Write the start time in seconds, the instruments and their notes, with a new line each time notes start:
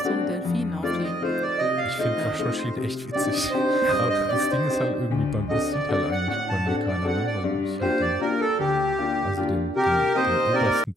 0.05 upright piano A3 C4 D4 F#4
0.45 upright piano F2
0.83 upright piano A3 C4 D#4 F4, accordion D5
1.04 accordion D#5
1.22 upright piano A3 C4 D#4 F4, accordion C5
1.42 accordion D5
1.59 upright piano C3, accordion D#5
1.77 accordion F5
1.99 upright piano A3 C4 D#4 F4, accordion D#5
2.39 upright piano A3 C4 D#4 F4
2.57 accordion C5
2.77 upright piano C3
3.13 upright piano C4 D4 D#4 G4, accordion D5
3.33 accordion D#5
3.50 upright piano C4 D4 D#4 G4, accordion C5
3.88 accordion D#5
3.93 upright piano G2
4.10 accordion D#5
4.29 upright piano C4 D4 D#4 G4, accordion D5
4.51 accordion C5
4.70 upright piano C4 D4 D#4 G4
5.11 upright piano D2
5.49 upright piano C4 D4 F#4 A4, accordion D#5
5.72 accordion D5
5.89 upright piano C4 D4 F#4 A4, accordion D5
6.11 accordion F#5
6.28 upright piano A2, accordion F#5
6.49 accordion A5
6.66 upright piano C4 D4 F#4 A4, accordion F#5
6.88 accordion D5
7.04 upright piano C4 D4 F#4 A4, accordion F#5
7.27 accordion D5
7.44 upright piano G2
7.81 upright piano A#3 D4 F4 G4, accordion C5
8.01 accordion D5
8.21 upright piano A#3 D4 F4 G4, accordion A#4
8.40 accordion A4
8.59 upright piano D2, accordion G4
8.98 upright piano A#3 D4 F4 G4
9.37 upright piano A#3 D4 F4 G4
9.76 upright piano C3, accordion G4 A#4
10.15 upright piano A#3 C4 D#4 G4, accordion C5 D#5
10.53 upright piano A#3 C4 D#4 G4, accordion A#4 D5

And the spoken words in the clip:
so ein Delfin auf die. Ich finde Äh. Waschmaschinen echt witzig. Aber das Ding ist halt irgendwie, beim, es sieht halt eigentlich bei mir keiner, ne? Weil ich halt den, also den, den, den obersten